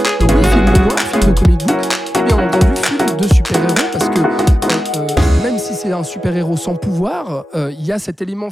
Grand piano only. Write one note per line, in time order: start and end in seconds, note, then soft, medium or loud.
0.29 0.50 G#3 medium
0.29 0.50 B3 medium
0.29 0.50 C#4 medium
0.29 0.50 E4 medium
0.29 0.50 G#4 loud
0.52 0.63 G#3 loud
0.52 0.63 B3 medium
0.52 0.63 C#4 medium
0.52 0.63 E4 medium
0.52 0.63 G#4 loud
0.67 0.74 G#3 medium
0.67 0.74 B3 medium
0.67 0.74 C#4 medium
0.67 0.74 E4 medium
0.67 0.74 G#4 loud
0.75 0.93 G#3 medium
0.75 0.93 B3 medium
0.75 0.93 C#4 medium
0.75 0.93 E4 medium
0.75 0.93 G#4 medium
1.13 1.20 G#3 medium
1.13 1.20 B3 medium
1.13 1.20 C#4 medium
1.13 1.20 E4 medium
1.13 1.20 G#4 loud
1.68 1.86 F#3 medium
1.68 1.86 A#3 medium
1.68 1.86 C#4 medium
1.68 1.86 E4 medium
1.68 1.86 F#4 loud
2.15 2.36 F#3 medium
2.15 2.36 A#3 medium
2.15 2.36 C#4 medium
2.15 2.36 E4 medium
2.15 2.36 F#4 loud
2.38 2.49 F#3 loud
2.38 2.49 A#3 medium
2.38 2.49 C#4 medium
2.38 2.49 E4 medium
2.38 2.49 F#4 loud
2.53 2.60 F#3 medium
2.53 2.60 A#3 medium
2.53 2.60 C#4 medium
2.53 2.60 E4 medium
2.53 2.60 F#4 loud
2.61 2.79 F#3 medium
2.61 2.79 A#3 medium
2.61 2.79 C#4 medium
2.61 2.79 E4 medium
2.61 2.79 F#4 medium
3.00 3.06 F#3 medium
3.00 3.06 A#3 medium
3.00 3.06 C#4 medium
3.00 3.06 E4 medium
3.00 3.06 F#4 loud
3.54 3.72 G#3 medium
3.54 3.72 B3 medium
3.54 3.72 D#4 medium
3.54 3.72 E4 medium
3.54 3.72 F#4 loud
4.01 4.22 G#3 loud
4.01 4.22 B3 medium
4.01 4.22 D#4 medium
4.01 4.22 E4 medium
4.01 4.22 F#4 loud
4.24 4.35 G#3 medium
4.24 4.35 B3 medium
4.24 4.35 D#4 medium
4.24 4.35 E4 medium
4.24 4.35 F#4 loud
4.39 4.46 G#3 medium
4.39 4.46 B3 medium
4.39 4.46 D#4 medium
4.39 4.46 E4 medium
4.39 4.46 F#4 loud
4.62 4.76 G#3 medium
4.62 4.76 B3 medium
4.62 4.76 D#4 medium
4.62 4.76 E4 medium
4.62 4.76 F#4 loud
5.17 5.36 G#3 medium
5.17 5.36 B3 medium
5.17 5.36 C#4 medium
5.17 5.36 E4 medium
5.17 5.36 G#4 medium